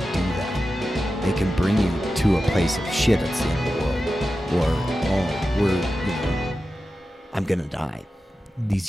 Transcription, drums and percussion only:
0.00 snare soft
0.00 ride medium
0.14 kick medium
0.14 snare loud
0.14 ride medium
0.41 snare soft
0.41 ride medium
0.55 kick medium
0.55 snare soft
0.55 ride medium
0.81 snare soft
0.81 ride medium
0.95 kick medium
0.95 snare loud
0.95 ride medium
1.22 snare soft
1.22 ride medium
1.36 kick medium
1.36 snare soft
1.36 ride medium
1.62 snare soft
1.62 ride medium
1.77 kick medium
1.77 snare loud
1.77 ride medium
2.03 snare soft
2.03 ride medium
2.17 kick medium
2.17 snare soft
2.17 ride medium
2.44 snare soft
2.44 ride medium
2.58 kick medium
2.58 snare loud
2.58 ride medium
2.85 snare soft
2.85 ride medium
2.99 kick medium
2.99 snare soft
2.99 ride medium
3.25 snare soft
3.25 ride medium
3.39 kick medium
3.39 snare loud
3.39 ride loud
3.66 snare soft
3.66 ride medium
3.80 kick medium
3.80 snare soft
3.80 ride medium
4.07 snare soft
4.07 ride medium
4.21 kick medium
4.21 snare loud
4.21 ride medium
4.48 snare soft
4.48 ride medium
4.61 kick medium
4.61 snare soft
4.61 ride medium
4.88 snare soft
4.88 ride medium
5.02 kick medium
5.02 snare loud
5.02 ride loud
5.29 snare soft
5.29 ride medium
5.42 kick medium
5.42 snare soft
5.42 ride medium
5.69 snare soft
5.69 ride medium
5.82 kick medium
5.82 snare loud
5.82 ride medium
6.09 snare soft
6.09 ride medium
6.23 kick medium
6.23 floor tom medium

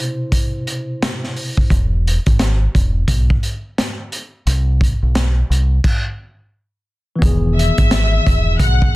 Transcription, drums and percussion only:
0.00 closed hi-hat medium
0.32 kick medium
0.32 closed hi-hat loud
0.67 closed hi-hat medium
1.02 snare loud
1.02 closed hi-hat loud
1.24 snare soft
1.36 open hi-hat medium
1.57 kick medium
1.70 kick loud
1.70 closed hi-hat medium
2.07 closed hi-hat medium
2.26 kick medium
2.26 closed hi-hat medium
2.39 snare loud
2.39 closed hi-hat medium
2.75 kick medium
2.75 closed hi-hat medium
3.08 kick medium
3.08 closed hi-hat loud
3.30 kick medium
3.43 closed hi-hat medium
3.78 snare loud
3.78 closed hi-hat loud
4.12 closed hi-hat medium
4.47 closed hi-hat medium
4.81 kick loud
4.81 closed hi-hat medium
5.15 snare loud
5.15 closed hi-hat medium
5.52 closed hi-hat medium
5.84 kick loud
5.84 crash medium
7.22 kick loud
7.22 closed hi-hat medium
7.59 closed hi-hat medium
7.78 kick medium
7.78 closed hi-hat medium
7.91 snare loud
7.91 closed hi-hat medium
8.27 kick medium
8.27 closed hi-hat medium
8.59 kick medium
8.59 closed hi-hat loud
8.82 kick loud

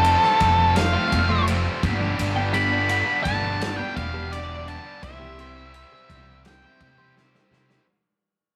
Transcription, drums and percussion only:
0.05 ride medium
0.23 snare soft
0.40 kick medium
0.40 ride medium
0.76 snare medium
0.76 ride medium
1.12 kick medium
1.12 ride medium
1.48 ride medium
1.83 kick medium
1.83 ride medium
2.19 ride medium
2.54 ride medium
2.89 ride medium
3.25 kick medium
3.25 ride medium
3.61 snare medium
3.61 ride medium
3.97 kick medium
3.97 ride medium
4.33 ride medium
4.68 ride medium
5.03 kick medium
5.03 ride medium
5.39 ride medium
5.74 ride medium
6.10 kick medium
6.10 ride medium
6.45 snare medium
6.45 ride medium
6.81 kick medium
6.81 ride soft
7.17 snare medium
7.35 snare medium
7.53 snare medium
7.70 snare medium

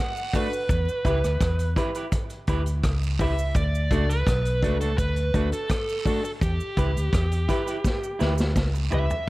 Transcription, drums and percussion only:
0.17 cabasa soft
0.33 kick medium
0.33 open hi-hat medium
0.33 cabasa soft
0.53 cabasa medium
0.69 kick loud
0.69 closed hi-hat medium
0.69 cabasa medium
0.89 cabasa medium
1.05 kick medium
1.05 closed hi-hat medium
1.05 cabasa soft
1.24 cross-stick medium
1.24 closed hi-hat soft
1.24 cabasa medium
1.41 kick loud
1.41 cross-stick loud
1.41 closed hi-hat medium
1.41 cabasa medium
1.59 closed hi-hat medium
1.59 cabasa medium
1.76 kick medium
1.76 closed hi-hat medium
1.76 cabasa soft
1.94 closed hi-hat medium
1.94 cabasa medium
2.12 kick loud
2.12 closed hi-hat medium
2.12 cabasa medium
2.30 closed hi-hat soft
2.30 cabasa soft
2.47 kick medium
2.47 closed hi-hat medium
2.47 cabasa medium
2.66 closed hi-hat medium
2.66 cabasa medium
2.83 kick loud
2.83 cross-stick loud
2.83 closed hi-hat medium
2.83 cabasa medium
2.83 long guiro medium
3.03 cabasa soft
3.19 kick medium
3.19 open hi-hat medium
3.19 cabasa medium
3.39 cabasa medium
3.54 kick loud
3.54 closed hi-hat medium
3.54 cabasa medium
3.75 cabasa medium
3.91 kick medium
3.91 closed hi-hat medium
3.91 cabasa soft
4.11 closed hi-hat soft
4.11 cabasa medium
4.27 kick loud
4.27 cross-stick loud
4.27 closed hi-hat medium
4.27 cabasa medium
4.45 closed hi-hat medium
4.45 cabasa medium
4.63 kick medium
4.63 closed hi-hat medium
4.63 cabasa medium
4.81 closed hi-hat medium
4.81 cabasa medium
4.98 kick loud
4.98 closed hi-hat medium
4.98 cabasa medium
5.16 closed hi-hat medium
5.16 cabasa soft
5.34 kick medium
5.34 closed hi-hat medium
5.34 cabasa medium
5.52 closed hi-hat medium
5.52 cabasa medium
5.69 kick medium
5.69 cross-stick loud
5.69 closed hi-hat medium
5.69 cabasa medium
5.69 long guiro medium
5.89 cabasa soft
6.05 kick medium
6.05 open hi-hat medium
6.05 cabasa soft
6.25 cabasa medium
6.41 kick loud
6.41 closed hi-hat medium
6.41 cabasa medium
6.60 cabasa medium
6.77 kick medium
6.77 closed hi-hat medium
6.77 cabasa medium
6.96 closed hi-hat soft
6.96 cabasa medium
7.13 kick loud
7.13 cross-stick loud
7.13 closed hi-hat medium
7.13 cabasa medium
7.31 closed hi-hat medium
7.31 cabasa medium
7.49 kick medium
7.49 closed hi-hat medium
7.49 cabasa medium
7.67 closed hi-hat medium
7.67 cabasa medium
7.84 kick medium
7.84 snare medium
7.84 cabasa medium
8.04 cabasa medium
8.20 snare medium
8.20 cabasa medium
8.38 snare medium
8.38 cabasa medium
8.56 kick medium
8.56 snare medium
8.56 cabasa medium
8.56 long guiro medium
8.75 cabasa medium
8.92 floor tom loud
8.92 cabasa medium
9.10 floor tom medium
9.10 cabasa medium

